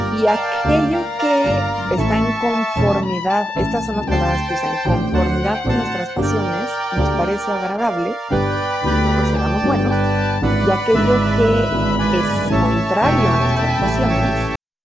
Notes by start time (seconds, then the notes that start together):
Already playing: A#4 D5 G5
0.27 D5 F5 A5
0.64 D2 D3 G3 A#3 F4 G4
0.92 A#4 D5 G5 A#5
1.19 D5 F5 A#5
1.44 G1 G2 D3 G3 A#3 F4 G4
1.72 G1 C6
1.78 F#1
1.85 G1
1.90 G#1
1.97 A1 A2 E3 A3 C#4 E4 A4 E5 A5 C#6
2.76 E1 E2 E3 A3 C#4 E4 A4
3.03 B5
3.30 A5
3.55 A1 A2 E3 A3 C#4 E4 A4
3.82 C2
3.89 B1
3.96 C2
4.02 C#2
4.07 D2 D3 A3 C4 D4 G4 G5 A5
4.11 G5 C6
4.49 C5 A5
4.86 A1 A2 D3 A3 C4 D4 G4 G5
5.12 D2 D3 A3 C4 D4 F#4 C5 F#5 A5
5.41 F#5
5.54 G5
5.64 A1 A2 D3 A3 C4 D4 F#4
5.69 C5 F#5 A5
6.08 F#5
6.16 G1 G2 D3 G3 A#3 D4 G4 G5
6.22 A#4 D5 G5
6.96 D2 D3 G3 A#3 D4 G4
7.78 A#4 D5 F5
8.30 G1 G2 D3 G3 B3 D4 G4 B4 D5 G5 B5
8.82 D2 D3 G3 B3 D4 G4 B5
8.86 G4 D5 G5
9.37 D5 G5 A5
9.61 G1 G2 D3 G3 B3 D4 G4
9.65 G4
9.90 B4 D5 G5 A5
10.41 G#1 G#2 D3 G#3 B3 D4 E4 B4 D5 F#5 B5
10.92 G#1 G#2 D3 G#3 B3 D4 E4 B4 E5
10.97 E4
11.47 B5
11.70 G#1 G#2 D3 G#3 B3 D4 E4
11.74 E4
11.99 B4 D5 G#5
12.26 G1
12.32 F#1
12.38 G1
12.44 G#1
12.50 A1 A2 C#3 G3 A3 C#4 E4 G4 C#5 E5 A5
13.01 E1 E2 C#3 G3 A3 C#4 G4 E5 C#6
13.05 E4 G5
13.55 E5 G5 B5
13.79 A1 A2 C#3 G3 A3 C#4 E4 G4
14.08 C#5 E5 A5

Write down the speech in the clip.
Y aquello que está en conformidad, estas son las palabras que usa, en conformidad con nuestras pasiones, nos parece agradable y lo consideramos bueno, y aquello que es contrario a nuestras pasiones,